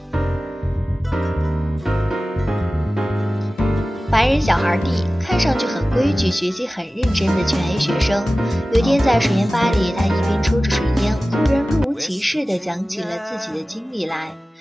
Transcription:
0.13 F1 G3 C4 D4 D#4 A#4
0.63 F1
0.76 F1
0.88 F1
1.00 F1
1.12 F2 G3 C4 D4 D#4 A#4
1.36 D#2
1.85 G#1 F#3 C4 D#4 F4 A#4
2.10 F#3 C4 D#4 F4 A#4
2.36 F#1
2.47 G#2 F#3 C4 D#4 F4 G#4
2.61 F2
2.72 D#2
2.86 G#2
2.96 F#3 C4 D#4 F4 G#4
3.10 G#2
3.58 G1 G3 A#3 D4 F4 A4, muted conga, high conga
3.70 low conga
3.95 high conga
4.08 G1
4.21 G1
4.32 G1, low conga
4.44 G1, muted conga, high conga
4.56 G2 G3 A#3 D4 F4 C5, low conga
4.82 F2, high conga, low conga
5.19 low conga
5.30 A#1 G#3 C4 D4 F4 A#4, muted conga, high conga, low conga
5.43 low conga
5.55 G#3 C4 D4 F4 A#4
5.68 high conga
5.81 G#1
5.91 A#2 G#3 C4 D4 F4 G4
6.05 G2, low conga
6.18 F2, muted conga
7.03 F2, kick, crash, muted conga, high conga
7.16 low conga
7.27 G3 C4 D#4 F4 A#4, closed hi-hat
7.39 D#2, high conga
7.53 snare, closed hi-hat
7.76 D3, closed hi-hat, low conga
7.88 G3 C4 D#4 F4 A#4, muted conga, high conga, low conga
8.01 kick, closed hi-hat
8.15 muted fretless electric bass stroke
8.26 C2, closed hi-hat, high conga, low conga
8.37 A#2 G3 C4 D#4 F4 A#4
8.50 F2, closed hi-hat
8.64 muted fretless electric bass stroke
8.75 F3, kick, closed hi-hat, muted conga, high conga
8.88 low conga
8.99 G3 C4 D#4 F4 A4, muted fretless electric bass stroke, kick, closed hi-hat
9.12 A#2, high conga
9.24 A#2, snare, closed hi-hat
9.49 closed hi-hat, low conga
9.61 F3 G3 C4 D#4 F4 A#4, muted conga, high conga, low conga
9.73 kick, snare, closed hi-hat
9.87 muted fretless electric bass stroke
9.97 F2 F5, snare, closed hi-hat, high conga, low conga
10.10 G3 C4 D#4 F4 A#4
10.23 G5, snare, closed hi-hat
10.37 D2
10.47 C#2, kick, closed hi-hat, muted conga, high conga
10.59 low conga
10.71 G#3 C#4 D#4 F#4 B4, closed hi-hat
10.83 B1, high conga
10.97 snare, closed hi-hat
11.20 A#2, closed hi-hat, low conga
11.32 G#3 C#4 D#4 F#4 A#4, muted conga, high conga, low conga
11.46 kick, closed hi-hat
11.58 muted fretless electric bass stroke
11.69 G#1, closed hi-hat, high conga, low conga

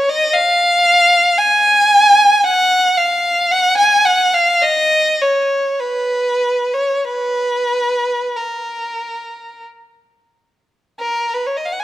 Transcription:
0.09 D#5
0.34 F5
1.38 G#5
2.44 F#5
2.98 F5
3.51 F#5
3.78 G#5
4.05 F#5
4.33 F5
4.62 D#5
5.22 C#5
5.80 B4
6.74 C#5
7.05 B4
8.36 A#4
11.00 A#4
11.34 B4
11.47 C#5
11.57 D#5
11.65 F5
11.72 F#5
11.79 G#5

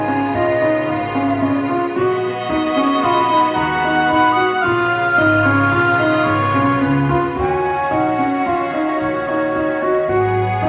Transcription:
Already playing: G#1 C#3 B3 F4 G#5
0.08 C#4
0.34 A#1 F4 D#5
0.62 D#4
0.88 G#1 F5
1.15 C#4
1.42 A#1 C#4
1.69 F4
1.96 A#1 G#3 B3 F#4 D#5
2.49 D#2 D#4
2.76 C#4 C#6
3.03 A#1 F4 B5
3.30 D#4
3.56 D#2 F#5 A#5
3.84 D#4
4.08 A#1 D#4 B5
4.32 D#6
4.36 F#4
4.61 C#3 B3 F4 F5 F6
4.65 A#1
5.18 G#1 D#4 D#5
5.44 C#4 C#5
5.71 A#1 F4 F5
5.98 D#4 D#5
6.26 G#1 C#5
6.54 B1 C#4
6.81 C#2 C#4 B4
7.09 D#2 F4
7.36 D#2 D#3 C#4 F#4
7.40 G#5
7.91 A#1 D#4 F#5
8.18 C#4
8.46 D#2 F4 F5
8.74 D#4
8.89 D#5
9.01 A#1 C#5
9.28 D#4
9.55 D#2 D#4
9.82 F#4 D#5
10.08 G#1 F#3 B3 F#4 G#4 F#5
10.62 D#2 D#4

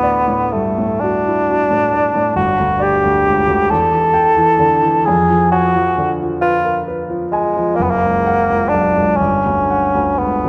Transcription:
Already playing: D2 A2 B3
0.03 D5
0.28 A2
0.52 G2 A3
0.78 A2
1.00 D4 F#4
1.28 E4
1.50 F#4
1.71 A2
1.93 D5
2.14 A2
2.36 G1 F#4
2.59 D2
2.79 G4 D5
3.04 D2
3.26 C#2
3.48 D2
3.70 E2 A4
3.93 E3
4.14 G5
4.37 E3
4.59 D3
4.83 E3
5.05 F2 G#4
5.30 F3
5.51 F#4 G#5
5.76 F3
5.98 D3
6.22 F3
6.41 F4 B4
6.65 A#4
6.88 B4
7.10 F3
7.32 G#3 G#5
7.57 F3
7.75 A#3
7.79 F#1 B3
7.90 A#3
8.03 C#2
8.26 F#5
8.50 C#2
8.69 D4
8.74 B1
8.97 C#2
9.16 C#4
9.21 G1
9.46 D2
9.70 F#5
9.95 D2
10.18 C#2 B3
10.44 D2

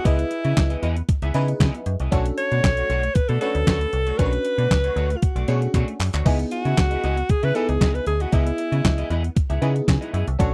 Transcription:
0.04 C#2 B3 E4 G#4 B4 D#5, kick, closed hi-hat
0.18 muted clean electric guitar stroke, closed hi-hat
0.30 muted clean electric guitar stroke, closed hi-hat
0.44 C#3 B3 E4 G#4 E5, closed hi-hat
0.56 C#2, muted clean electric guitar stroke, kick, snare, clap, closed hi-hat
0.70 B3 E4 G#4 D#5, closed hi-hat
0.82 E2 B3 E4 G#4 D#5, closed hi-hat
0.96 muted clean electric guitar stroke, closed hi-hat
1.09 muted clean electric guitar stroke, kick, closed hi-hat
1.22 C#2 B3 E4 G#4 E5, closed hi-hat
1.34 C#3 B3 D#4 E4 G#4 B4 D#5, closed hi-hat
1.48 muted clean electric guitar stroke, closed hi-hat
1.60 C#3 B3 E4 G#4 D#5, kick, snare, clap, closed hi-hat
1.74 muted clean electric guitar stroke, closed hi-hat
1.86 F#2, muted clean electric guitar stroke, closed hi-hat
2.00 C2 B3 E4 G#4 D#5, closed hi-hat
2.11 B1 A3 C#4 D4 F#4 A4 C#5, kick, closed hi-hat
2.26 muted clean electric guitar stroke, closed hi-hat
2.38 C#5, muted clean electric guitar stroke, closed hi-hat
2.52 B2 A3 D4 F#4 D5, closed hi-hat
2.64 B1, muted clean electric guitar stroke, kick, snare, clap, closed hi-hat
2.77 A3 D4 F#4 C#5, closed hi-hat
2.90 B1 A3 D4 F#4 C#5, closed hi-hat
3.03 muted clean electric guitar stroke, closed hi-hat
3.15 B2 B4, muted clean electric guitar stroke, kick, closed hi-hat
3.28 B2 A3 D4 F#4 A4 D5, closed hi-hat
3.41 A3 C#4 D4 F#4 A4 B4 C#5, closed hi-hat
3.55 D2, muted clean electric guitar stroke, closed hi-hat
3.67 D2 A3 D4 F#4 C#5, kick, snare, clap, closed hi-hat
3.81 muted clean electric guitar stroke, closed hi-hat
3.93 C2, muted clean electric guitar stroke, closed hi-hat
4.07 A3 D4 F#4 C#5, closed hi-hat
4.18 B1 A3 C#4 D4 F#4 A#4 B4 C#5, kick, closed hi-hat
4.25 B4
4.33 muted clean electric guitar stroke, closed hi-hat
4.45 muted clean electric guitar stroke, closed hi-hat
4.58 B2 A3 D4 F#4 D5, closed hi-hat
4.71 C#2, kick, snare, clap, closed hi-hat
4.84 A3 D4 F#4 C#5, closed hi-hat
4.96 D2 A3 D4 F#4 C#5, closed hi-hat
5.10 muted clean electric guitar stroke, closed hi-hat
5.16 F4
5.22 F#4, muted clean electric guitar stroke, kick, closed hi-hat
5.36 B1 A3 D4 F#4 D5, closed hi-hat
5.48 B2 A3 C#4 D4 F#4 G#4 C#5, closed hi-hat
5.62 muted clean electric guitar stroke, closed hi-hat
5.74 B2 A3 D4 F#4 C#5, kick, clap, closed hi-hat
5.88 muted clean electric guitar stroke, closed hi-hat
6.00 F#2, muted clean electric guitar stroke, clap, open hi-hat
6.13 D2 A3 D4 F#4 C#5, clap, closed hi-hat
6.25 C#2 B3 D#4 E4 G#4 D#5, kick, crash
6.39 muted clean electric guitar stroke, closed hi-hat
6.51 F#4, muted clean electric guitar stroke, closed hi-hat
6.65 C#3 B3 E4 G#4 E5, closed hi-hat
6.77 C#2, muted clean electric guitar stroke, kick, snare, clap, closed hi-hat
6.91 B3 E4 G#4 D#5, closed hi-hat
7.03 C#2 B3 E4 G#4 D#5, closed hi-hat
7.17 muted clean electric guitar stroke, closed hi-hat
7.29 C#3 G#4, muted clean electric guitar stroke, kick, closed hi-hat
7.43 C#3 B3 E4 G#4 B4 E5, closed hi-hat
7.55 B3 D#4 E4 G#4 A4 D#5, closed hi-hat
7.69 C#2 G#4, muted clean electric guitar stroke, closed hi-hat
7.81 C#2 B3 E4 G#4 D#5, kick, snare, clap, closed hi-hat
7.94 B4, muted clean electric guitar stroke, closed hi-hat
8.07 D2 G#4, muted clean electric guitar stroke, closed hi-hat
8.20 B3 E4 F#4 G#4 D#5, closed hi-hat
8.32 C#2 B3 E4 G#4 D#5, kick, closed hi-hat
8.46 muted clean electric guitar stroke, closed hi-hat
8.58 muted clean electric guitar stroke, closed hi-hat
8.72 C#3 B3 E4 G#4 E5, closed hi-hat
8.84 C#2, muted clean electric guitar stroke, kick, snare, clap, closed hi-hat
8.98 B3 E4 G#4 D#5, closed hi-hat
9.10 E2 B3 E4 G#4 D#5, closed hi-hat
9.24 muted clean electric guitar stroke, closed hi-hat
9.36 muted clean electric guitar stroke, kick, closed hi-hat
9.50 C#2 B3 E4 G#4 E5, closed hi-hat
9.61 C#3 B3 D#4 E4 G#4 D#5, closed hi-hat
9.75 muted clean electric guitar stroke, closed hi-hat
9.87 C#3 G#5, muted clean electric guitar stroke, kick, snare, clap, closed hi-hat
10.01 B3 E4 G#4 D#5, closed hi-hat
10.13 F#2 B3 E4 G#4 D#5 E5, closed hi-hat
10.27 C2, muted clean electric guitar stroke, closed hi-hat
10.39 B1 A3 C#4 D4 F#4 A4 C#5, kick, closed hi-hat

